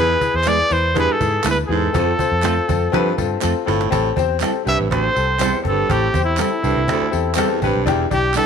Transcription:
Already playing: E2 B3 E4 G#4
0.00 B4
0.20 B3 E4 G#4, cajon bass, tambourine
0.34 E2 C5
0.44 G#3 B3 E4 G#4, cajon slap, clap, tambourine
0.48 D5
0.69 E2 B3 E4 B4 C5, tambourine
0.94 G2 B3 E4 G#4, cajon bass, cajon slap, tambourine
1.00 B4
1.12 A4
1.20 G#2 B3 E4 G#4, cajon bass, tambourine
1.44 D2 G#3 B3 E4 G#4 B4, cajon slap, clap, tambourine
1.51 B4
1.67 E2 B3 E4 G#4, cajon slap
1.71 G#2
1.75 A4
1.82 cajon slap
1.93 F2 C4 F4 A4, cajon bass, cajon slap, tambourine
2.18 C4 F4 C5, cajon bass, tambourine
2.32 F2
2.43 A3 C4 F4 A4 C5, cajon slap, clap, tambourine
2.68 F2 C4 F4 A4, cajon bass, tambourine
2.92 G2 F3 C4 F4 B4, cajon bass, cajon slap
3.17 G2 C4 F4 A4, cajon bass, tambourine
3.41 F2 A3 C4 F4 A4, cajon slap, clap, tambourine
3.65 G1 A2 C4 F4 A4, cajon slap, tambourine
3.81 cajon slap
3.90 A1 A2 C4 G4 A4, cajon bass, cajon slap, tambourine
4.16 E2 C4 G4 C5, cajon bass, tambourine
4.30 cajon slap
4.40 G3 C4 E4 G4 A4, cajon slap, clap, tambourine
4.65 C2 G2 C4 G4 B4 E5, cajon slap, tambourine
4.80 A1
4.89 A1 D2 C4 G4 A4 C5, cajon bass, cajon slap
5.13 C2 C4 G4 A4, tambourine
5.38 E2 G3 C4 E4 G4 A4 C5, cajon slap, clap, tambourine
5.61 G1 G2 C4 G4 A4, cajon bass
5.66 A4, cajon slap
5.89 A1 A2 C4 G4 A4, cajon bass, cajon slap, tambourine
6.13 E2 C4 G4 C5, cajon bass, tambourine
6.24 E4, cajon slap
6.36 G3 C4 E4 G4 A4, cajon slap, clap, tambourine
6.40 E4
6.62 C2 G2 C4 G4 A4, cajon slap, tambourine
6.75 C2 G3 C4 E4 A4
6.86 D2 C4 G4 A4, cajon bass, cajon slap, tambourine
7.02 muted picked electric bass stroke
7.11 E2 C4 G4 A4, tambourine
7.35 E2 G3 C4 E4 G4 A4, cajon slap, clap, tambourine
7.61 A1 G2 C4 G4 B4, cajon bass, cajon slap, tambourine
7.76 B1
7.86 E1 E2 D4 E4 G4, cajon bass, cajon slap, tambourine
8.11 B1 D4 E4 G4, cajon bass, tambourine
8.34 G3 D4 E4 G4 A4 B4, cajon slap, clap, tambourine

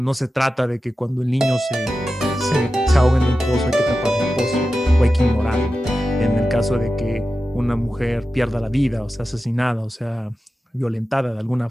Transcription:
1.41 E5
1.73 D5
1.86 G1 D3 F#3 B3 D4 G4 B4
2.07 C5
2.20 D3 F#3 B3 D4 G4 D5
2.40 B3 D4 G4 B4
2.53 D3 F#3 B3 D4 G4 A4
2.74 B3 D4 G4
2.86 D2 D3 A3 C4 F#4 A4
3.20 D3 A3 C4 F#4 A4
3.40 C4 F#4 A4 E5
3.53 D3 A3 C4 F#4 A4
3.73 C4 F#4 A4 D5
3.86 G1 D3 F#3 B3 D4 G4
4.05 B4
4.19 D3 F#3 B3 D4 G4
4.38 B3 D4 G4 C5
4.53 D3 F#3 B3 D4 G4
4.72 B3 D4 G4 B4
4.86 D2 D3 F#3 B3 D4 G4
5.19 D3 F#3 B3 D4 G4
5.39 B3 D4 G4
5.53 D3 F#3 B3 D4 G4
5.72 B3 D4 G4
5.85 G1 G2 D3 B3 D4 G4 B4

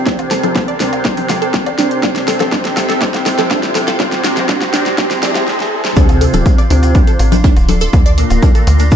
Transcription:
Already playing: C6, riser
0.06 D2 C3 C4 D4 A#4 D5, kick, snare, closed hi-hat
0.19 closed hi-hat, low woodblock
0.31 A4, snare, open hi-hat
0.43 D1 A4, closed hi-hat, low conga
0.56 kick, snare, closed hi-hat, low woodblock
0.68 D5, closed hi-hat
0.80 D2 C3 C4 D4, snare, open hi-hat
0.93 closed hi-hat, low woodblock
1.04 C3 C4 D4, kick, snare, closed hi-hat
1.17 open hi-hat, low conga
1.29 D2 A4, snare, open hi-hat, low conga, low woodblock
1.42 A4, closed hi-hat
1.54 kick, snare, closed hi-hat
1.66 D2 D5, closed hi-hat, low woodblock
1.78 C3 C4 D4, snare, open hi-hat
1.91 closed hi-hat
2.03 D2 C3 C4 D4 G4 E5, kick, snare, closed hi-hat, low woodblock
2.16 snare, closed hi-hat
2.27 A4, snare, open hi-hat
2.40 D1 A4, snare, closed hi-hat, low conga, low woodblock
2.52 C3 C4 D4, kick, snare, closed hi-hat
2.65 snare, closed hi-hat
2.77 D2 A4, snare, open hi-hat, low woodblock
2.89 A4, snare, closed hi-hat
3.01 C3 C4 D4, kick, snare, closed hi-hat
3.14 snare, closed hi-hat, low woodblock
3.26 D2 A4, snare, open hi-hat
3.38 A4, snare, closed hi-hat, low conga
3.50 C3 C4 D4, kick, snare, closed hi-hat, low woodblock
3.63 D2, snare, closed hi-hat
3.75 A4, snare, open hi-hat, low conga
3.88 A4, snare, closed hi-hat, low woodblock
4.00 D2 C3 C4 D4 D5 A#5, kick, snare, closed hi-hat
4.12 snare, closed hi-hat
4.24 C3 C4 D4, snare, open hi-hat, low woodblock
4.37 D1, snare, closed hi-hat, low conga
4.49 C3 C4 D4, kick, snare, closed hi-hat
4.61 snare, closed hi-hat, low woodblock
4.73 C2 C3 C4 D4, snare, open hi-hat
4.86 snare, closed hi-hat
4.98 C3 C4 D4 E4 C5, kick, snare, closed hi-hat, low woodblock
5.11 snare, open hi-hat, low conga
5.23 C2 C3 C4 D4, snare, open hi-hat, low conga
5.35 snare, closed hi-hat, low woodblock
5.47 snare
5.60 snare
5.85 snare
5.96 D2 C3 C4 D4 F4 D5 C6, kick, closed hi-hat, shaker
6.09 closed hi-hat, low woodblock, shaker
6.21 A4, open hi-hat
6.33 D1 A4, closed hi-hat, low conga, shaker
6.46 kick, closed hi-hat, low woodblock, shaker
6.58 D5, closed hi-hat, shaker
6.70 D2 C3 C4 D4, open hi-hat
6.83 closed hi-hat, low woodblock, shaker
6.95 D4, kick, closed hi-hat, shaker
7.07 A4, closed hi-hat, shaker
7.19 A1, open hi-hat, low woodblock
7.32 D4, closed hi-hat, low conga, shaker
7.44 D4, kick, closed hi-hat, shaker
7.57 D1, closed hi-hat, low woodblock, shaker
7.69 A4, open hi-hat, low conga
7.81 A4, closed hi-hat, shaker
7.93 D2 A#5, kick, closed hi-hat, low woodblock, shaker
8.06 D5, closed hi-hat, shaker
8.18 A#2 A#3 D4, open hi-hat
8.30 D1, closed hi-hat, low woodblock, shaker
8.43 D4, kick, closed hi-hat, shaker
8.55 A4, closed hi-hat, shaker
8.67 D2, open hi-hat, low woodblock
8.79 D4, closed hi-hat, shaker
8.91 A2 A3 D4, kick, closed hi-hat, shaker

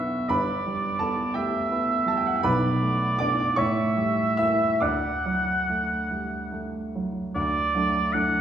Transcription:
Already playing: B1 B2 B3 C#4 D4 B4 C#5 D5 E5 B5 C#6 D6
0.28 G1 G2 B4 D5 B5
0.66 G3
0.99 B3 A4 A5
1.34 A3 G4 E5 G5
1.72 B3
2.06 G3 A5
2.17 G5
2.26 F#5
2.35 G5
2.42 B1 B2 B4 D5 B5
2.82 A3
3.19 B3 D4 D5 D6
3.56 A2 C#5 E5 C#6
3.97 G3
4.37 A#3 E4 E5 E6
4.80 D2 D5 F#5 D6
5.26 F#3
5.70 A3
6.11 G3
6.52 A3
6.95 F#3
7.35 D2 D5
7.75 F#3 A3 D4
8.13 F#3 A3 D4 F#5

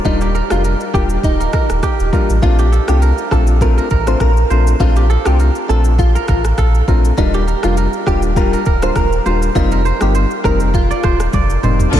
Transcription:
Already playing: A#4 D5
0.05 D#1 G3 A#3 D4 D#4 F4, kick, shaker
0.21 G4, shaker
0.35 A#4, shaker
0.50 F1 G3 A#3 D4 F4, cross-stick, shaker
0.64 A#4, shaker
0.80 shaker
0.93 D#1 G3 A#3 D4 F4 G4, kick, shaker
1.10 shaker
1.23 D1 D#4, kick, shaker
1.40 A#4, shaker
1.53 A#4, kick, cross-stick, shaker
1.70 D#1, cross-stick, shaker
1.83 G4, kick, cross-stick, shaker
2.00 D#1, shaker
2.12 G3 A#3 D4 F4 A#4, kick, shaker
2.29 A1, shaker
2.42 A#1 A3 C4 D4 F4, kick, shaker
2.59 G4, shaker
2.72 A4, shaker
2.88 C2 A3 C4 D4 F4 G4, cross-stick, shaker
3.02 A#4, shaker
3.18 shaker
3.31 A#1 A3 C4 D4 F4 A4, kick, cross-stick, shaker
3.47 shaker
3.61 A3 C4 D4 F4 A#4, kick, shaker
3.78 A#4, shaker
3.90 A1 A#4, kick, shaker
4.07 A3 C4 D4 F4 C5, cross-stick, shaker
4.20 A#1 A#4, kick, cross-stick, shaker
4.37 shaker
4.50 A#1 A3 C4 D4 F4 C5, shaker
4.67 shaker
4.80 A#1 A3 C4 D4 F4, kick, shaker
4.96 G4, shaker
5.10 A4, shaker
5.25 C2 A3 C4 D4 F4 G4, cross-stick, shaker
5.40 A#4, shaker
5.55 shaker
5.69 A#1 A3 C4 D4 F4 A4, shaker
5.85 shaker
5.99 F4, kick, shaker
6.15 A#4, shaker
6.28 A1 A#4, kick, cross-stick, shaker
6.45 cross-stick, shaker
6.58 A#1 A4, kick, cross-stick, shaker
6.75 shaker
6.88 A#1 A3 C4 D4 F4 A#4, kick, shaker
7.05 shaker
7.17 D#1 G3 A#3 D4 D#4 F4, kick, shaker
7.34 G4, shaker
7.47 A#4, shaker
7.63 F1 G3 A#3 D4 F4, cross-stick, shaker
7.77 A#4, shaker
7.93 shaker
8.07 D#1 G3 A#3 D4 F4 G4, kick, cross-stick, shaker
8.22 shaker
8.36 G3 A#3 D4 F4 A#4, kick, shaker
8.53 A#4, shaker
8.66 D1 A#4, kick, shaker
8.82 G3 A#3 D4 F4 C5, cross-stick, shaker
8.96 D#1 A#4, kick, cross-stick, shaker
9.12 shaker
9.25 D#1 G3 A#3 D4 F4 C5, shaker
9.42 shaker
9.55 F1 G3 A#3 C4 D#4 F4, kick, shaker
9.71 A#4, shaker
9.85 C5, shaker
10.01 G1 G3 A#3 C4 D#4 G4, cross-stick, shaker
10.15 C5, shaker
10.31 shaker
10.44 F1 G3 A#3 C4 D#4 A#4, kick, cross-stick, shaker
10.60 shaker
10.74 F4, kick, shaker
10.91 D5, shaker
11.03 D#1 C5, kick, cross-stick, shaker
11.20 cross-stick, shaker
11.33 F1 D5, kick, high tom, shaker
11.50 shaker
11.63 F1 G3 A#3 C4 D#4 C5, mid tom, shaker
11.79 floor tom, shaker
11.93 A#1 D3 F3 A3 A#3 C4 D4 F4 A4, kick, crash, shaker

